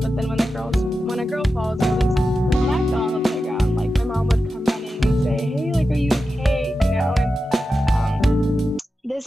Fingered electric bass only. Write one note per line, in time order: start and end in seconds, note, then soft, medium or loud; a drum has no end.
0.00 0.74 A#1 medium
0.74 1.02 F#1 medium
1.45 1.74 E1 medium
1.81 1.97 A1 medium
2.01 2.14 A1 medium
2.17 2.32 A#1 medium
2.37 2.50 B1 medium
2.52 2.96 C2 medium
3.60 3.88 A1 medium
3.96 muted fingered electric bass stroke soft
4.16 4.44 G1 medium
5.02 5.31 B1 medium
5.75 6.78 B1 loud
6.82 7.10 F#2 loud
7.17 7.32 B1 medium
7.72 7.85 C#2 medium
7.88 8.17 G#1 medium
8.24 8.68 A1 loud